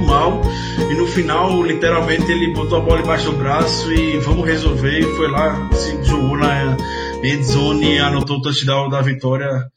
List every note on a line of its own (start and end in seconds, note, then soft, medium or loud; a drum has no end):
0.00 0.81 A#3 medium
0.00 0.42 C#4 medium
0.00 0.10 F#4 soft
0.00 0.15 F#4 medium
0.06 1.63 A#1 medium
0.06 2.89 F3 medium
0.06 2.85 A#3 medium
0.06 0.42 C#4 medium
0.06 0.43 F4 medium
0.06 0.41 G#4 medium
0.06 2.86 G#4 medium
0.06 0.45 G#4 medium
0.06 0.44 A#4 medium
0.06 kick loud
0.06 shaker medium
0.10 2.87 C#5 medium
0.42 1.13 C#4 medium
0.42 0.77 C#4 medium
0.42 0.77 F4 medium
0.42 0.76 G#4 medium
0.42 0.80 A#4 medium
0.42 0.78 A#4 medium
0.42 kick medium
0.42 shaker medium
0.61 shaker soft
0.77 0.96 C#4 medium
0.77 0.95 F4 medium
0.77 0.95 G#4 medium
0.77 1.83 G#4 medium
0.77 0.93 A#4 medium
0.77 snare loud
0.77 shaker medium
0.81 1.13 A#4 medium
0.94 1.32 C#4 soft
0.94 1.31 F4 soft
0.94 1.29 A#4 medium
1.13 2.19 C#4 medium
1.13 1.47 G#4 medium
1.13 shaker medium
1.31 1.67 C#4 soft
1.31 1.66 F4 medium
1.31 1.64 A#4 medium
1.48 2.54 A#3 medium
1.48 2.17 G#4 medium
1.48 shaker medium
1.65 1.83 C#4 soft
1.65 1.84 F4 soft
1.65 1.84 A#4 medium
1.83 2.13 A#1 medium
1.83 2.18 C#4 medium
1.83 2.18 F4 medium
1.83 2.17 G#4 medium
1.83 3.60 G#4 medium
1.83 2.19 A#4 medium
1.83 shaker soft
2.02 snare soft
2.02 shaker medium
2.18 2.48 C2 medium
2.18 3.25 C#4 medium
2.18 2.54 C#4 medium
2.18 2.55 F4 medium
2.18 2.53 G#4 medium
2.18 2.55 A#4 medium
2.18 2.56 A#4 medium
2.18 snare loud
2.18 shaker medium
2.54 2.83 G#1 medium
2.54 4.30 A#3 medium
2.54 2.72 C#4 medium
2.54 2.72 F4 medium
2.54 2.72 G#4 medium
2.54 2.88 G#4 medium
2.54 2.70 A#4 medium
2.54 shaker medium
2.72 2.89 C#4 soft
2.72 2.90 F4 medium
2.72 2.90 A#4 medium
2.72 shaker soft
2.88 4.27 A#1 loud
2.88 5.71 F3 medium
2.88 5.67 A#3 medium
2.88 3.24 C#4 medium
2.88 3.25 F4 medium
2.88 3.23 G#4 medium
2.88 5.68 G#4 medium
2.88 2.97 G#4 medium
2.88 3.26 A#4 medium
2.88 5.69 C6 medium
2.88 kick loud
2.88 shaker medium
2.98 3.04 A#4 medium
3.04 3.61 G#4 medium
3.24 3.95 C#4 medium
3.24 3.60 C#4 medium
3.24 3.61 F4 medium
3.24 3.59 G#4 medium
3.24 3.61 A#4 medium
3.24 shaker medium
3.60 3.78 C#4 medium
3.60 3.78 F4 medium
3.60 3.78 G#4 medium
3.60 4.66 G#4 medium
3.60 3.96 A#4 medium
3.60 3.76 A#4 medium
3.60 snare loud
3.60 shaker medium
3.77 4.14 C#4 soft
3.77 4.13 F4 soft
3.77 4.12 A#4 medium
3.96 5.01 C#4 medium
3.96 5.01 C#5 loud
3.96 kick medium
3.96 shaker soft
4.13 4.49 C#4 soft
4.13 4.48 F4 soft
4.13 4.46 A#4 medium
4.13 shaker medium
4.31 4.60 A#1 loud
4.31 5.36 A#3 medium
4.31 kick medium
4.31 shaker medium
4.47 4.66 C#4 soft
4.47 4.67 F4 medium
4.47 4.66 A#4 medium
4.66 5.24 C#2 medium
4.66 5.01 C#4 medium
4.66 5.02 F4 medium
4.66 5.00 G#4 medium
4.66 6.42 G#4 medium
4.66 5.02 A#4 medium
4.66 kick medium
4.66 shaker soft
5.01 6.06 C#4 medium
5.01 5.36 C#4 medium
5.01 5.37 F4 medium
5.01 5.35 G#4 medium
5.01 5.38 A#4 loud
5.01 5.37 C#5 medium
5.01 snare loud
5.01 shaker medium
5.36 5.65 C2 medium
5.36 6.45 A#3 medium
5.36 5.55 C#4 medium
5.36 5.54 F4 medium
5.36 5.54 G#4 medium
5.36 6.08 A#4 medium
5.36 5.53 A#4 medium
5.36 shaker medium
5.54 5.71 C#4 soft
5.54 5.72 F4 medium
5.54 5.72 A#4 medium
5.54 shaker soft
5.70 7.27 C#2 medium
5.70 8.24 F3 medium
5.70 7.79 A#3 medium
5.70 6.06 C#4 medium
5.70 7.80 F4 medium
5.70 6.07 F4 medium
5.70 6.05 G#4 medium
5.70 6.08 A#4 medium
5.70 kick loud
5.70 shaker medium
5.74 7.81 C#5 medium
6.06 6.77 C#4 medium
6.06 6.42 C#4 medium
6.06 6.43 F4 medium
6.06 6.41 G#4 medium
6.06 6.43 G#4 medium
6.06 6.43 A#4 medium
6.06 kick medium
6.06 shaker medium
6.42 6.60 C#4 medium
6.42 6.60 F4 medium
6.42 6.60 G#4 medium
6.42 7.47 G#4 medium
6.42 6.78 A#4 medium
6.42 6.58 A#4 medium
6.42 snare loud
6.42 shaker medium
6.59 6.97 C#4 soft
6.59 6.95 F4 medium
6.59 6.94 A#4 medium
6.77 7.83 C#4 medium
6.77 7.49 A#4 loud
6.77 shaker medium
6.95 7.32 C#4 soft
6.95 7.31 F4 medium
6.95 7.29 A#4 medium
7.13 8.18 A#3 medium
7.13 shaker medium
7.30 7.48 C#4 soft
7.30 7.49 F4 soft
7.30 7.48 A#4 medium
7.48 7.77 C#2 medium
7.48 7.82 C#4 medium
7.48 7.83 F4 medium
7.48 8.24 G#4 medium
7.48 7.82 G#4 medium
7.48 8.15 G#4 medium
7.48 7.84 A#4 medium
7.48 shaker soft
7.66 snare soft
7.66 shaker medium
7.83 8.12 F2 medium
7.83 8.24 A#3 medium
7.83 8.24 C#4 medium
7.83 8.18 C#4 medium
7.83 8.24 F4 soft
7.83 8.19 F4 medium
7.83 8.17 G#4 medium
7.83 8.20 A#4 medium
7.83 8.24 C#5 medium
7.83 snare loud
7.83 shaker medium
8.18 8.24 C#2 loud
8.18 8.24 A#3 medium
8.18 8.24 C#4 medium
8.18 8.24 F4 medium
8.18 8.24 G#4 medium
8.18 shaker medium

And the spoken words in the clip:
mal, e no final, literalmente, ele botou a bola embaixo do braço e vamos resolver, e foi lá, se jogou na endzone e anotou o touchdown da vitória